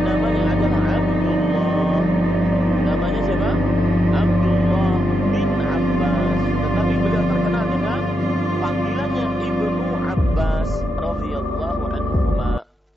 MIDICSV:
0, 0, Header, 1, 6, 480
1, 0, Start_track
1, 0, Tempo, 500000
1, 12076, End_track
2, 0, Start_track
2, 0, Title_t, "Synth texture"
2, 0, Program_c, 0, 99
2, 0, Note_on_c, 0, 74, 86
2, 9740, Note_off_c, 0, 74, 0
2, 9752, Note_on_c, 0, 74, 69
2, 12076, Note_off_c, 0, 74, 0
2, 12076, End_track
3, 0, Start_track
3, 0, Title_t, "Cello section"
3, 0, Program_c, 1, 48
3, 0, Note_on_c, 1, 43, 55
3, 0, Note_on_c, 1, 53, 84
3, 0, Note_on_c, 1, 60, 62
3, 0, Note_on_c, 1, 63, 76
3, 4105, Note_on_c, 1, 65, 66
3, 4383, Note_off_c, 1, 63, 0
3, 9764, Note_off_c, 1, 53, 0
3, 9770, Note_off_c, 1, 43, 0
3, 9770, Note_on_c, 1, 55, 60
3, 11487, Note_on_c, 1, 58, 74
3, 12076, Note_off_c, 1, 55, 0
3, 12076, Note_off_c, 1, 58, 0
3, 12076, Note_off_c, 1, 60, 0
3, 12076, Note_off_c, 1, 65, 0
3, 12076, End_track
4, 0, Start_track
4, 0, Title_t, "Kettle gongs"
4, 0, Program_c, 2, 14
4, 5045, Note_on_c, 2, 55, 43
4, 6466, Note_on_c, 2, 53, 46
4, 6648, Note_off_c, 2, 55, 0
4, 12076, Note_off_c, 2, 53, 0
4, 12076, End_track
5, 0, Start_track
5, 0, Title_t, "Synth drone"
5, 0, Program_c, 3, 95
5, 0, Note_on_c, 3, 31, 68
5, 9746, Note_off_c, 3, 31, 0
5, 9757, Note_on_c, 3, 31, 66
5, 9761, Note_on_c, 3, 38, 65
5, 12076, Note_off_c, 3, 31, 0
5, 12076, Note_off_c, 3, 38, 0
5, 12076, End_track
6, 0, Start_track
6, 0, Title_t, "Impact"
6, 0, Program_c, 4, 103
6, 9763, Note_on_c, 4, 60, 57
6, 9951, Note_off_c, 4, 60, 0
6, 11656, Note_on_c, 4, 60, 45
6, 11842, Note_off_c, 4, 60, 0
6, 12076, End_track
0, 0, End_of_file